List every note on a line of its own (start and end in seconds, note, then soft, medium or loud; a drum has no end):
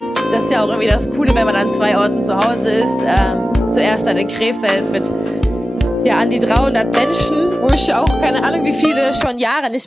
0.00 0.12 A#1 loud
0.00 1.23 A#3 medium
0.00 3.51 A#3 medium
0.00 1.24 C4 medium
0.00 1.27 C4 medium
0.00 1.26 D4 medium
0.00 1.27 F4 medium
0.00 0.13 A#4 medium
0.15 0.88 A1 medium
0.15 1.25 C5 medium
0.15 clap loud
0.15 closed hi-hat medium
0.54 closed hi-hat soft
0.91 1.25 C#2 medium
0.91 kick medium
0.91 closed hi-hat medium
1.25 3.49 A#3 medium
1.25 3.52 C4 medium
1.25 3.51 D4 medium
1.25 8.04 F4 medium
1.25 kick loud
1.25 closed hi-hat medium
1.30 3.14 C2 loud
1.30 1.36 E4 soft
1.30 2.76 C5 medium
1.35 3.55 F4 soft
1.35 3.54 G4 medium
1.67 closed hi-hat soft
2.03 closed hi-hat medium
2.41 clap loud
2.41 closed hi-hat medium
2.80 3.15 A#5 medium
2.80 closed hi-hat soft
3.17 3.52 B1 medium
3.17 3.53 F5 medium
3.17 kick loud
3.17 closed hi-hat medium
3.51 5.75 A#3 medium
3.51 9.23 A#3 medium
3.51 5.77 D4 medium
3.51 kick medium
3.51 closed hi-hat medium
3.56 4.38 A#1 loud
3.56 5.79 F4 medium
3.56 5.79 A4 medium
3.61 5.80 A4 medium
3.94 closed hi-hat soft
4.29 closed hi-hat medium
4.67 5.41 A1 loud
4.67 clap loud
4.67 closed hi-hat medium
5.06 closed hi-hat soft
5.43 5.78 B1 medium
5.43 kick loud
5.43 closed hi-hat medium
5.77 8.02 A#3 medium
5.77 8.03 D4 medium
5.77 kick loud
5.77 closed hi-hat medium
5.81 7.66 A#1 loud
5.81 8.05 F4 medium
5.81 8.05 G4 medium
5.87 8.06 C5 medium
6.20 closed hi-hat soft
6.55 kick loud
6.55 closed hi-hat medium
6.93 clap loud
6.93 closed hi-hat medium
6.97 7.72 D5 loud
7.32 closed hi-hat soft
7.69 8.04 B1 medium
7.69 8.09 G5 loud
7.69 kick loud
7.69 closed hi-hat medium
8.04 9.23 A3 medium
8.04 9.23 C4 medium
8.04 9.23 D4 medium
8.04 kick loud
8.04 closed hi-hat medium
8.08 8.90 A#1 loud
8.08 9.23 F4 soft
8.08 8.84 G5 loud
8.13 9.23 A4 medium
8.46 closed hi-hat soft
8.82 9.23 F5 medium
8.82 closed hi-hat medium